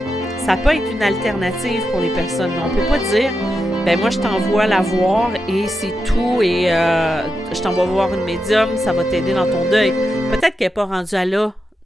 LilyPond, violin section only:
\new Staff \with { instrumentName = "Violin section" } { \time 4/4 \key f \major \tempo 4 = 92 a'16 f'16 c'16 f'16 a'16 c''16 a'16 f'16 c'16 f'16 a'16 c''16 a'16 f'16 c'16 f'16 | c'16 e'16 g'16 c''16 g'16 e'16 c'16 e'16 g'16 c''16 g'16 e'16 c'16 e'16 g'16 c''16 | d'16 f'16 a'16 d''16 a'16 f'16 d'16 f'16 a'16 d''16 a'16 f'16 d'16 f'16 a'16 d''16 | c''1 | }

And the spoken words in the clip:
Ça peut être une alternative pour les personnes, mais on peut pas dire, ben moi je t'envoie la voir et c'est tout et euh, je t'envoie voir une médium, ça va t'aider dans ton deuil. Peut-être qu'elle n'est pas rendue à là,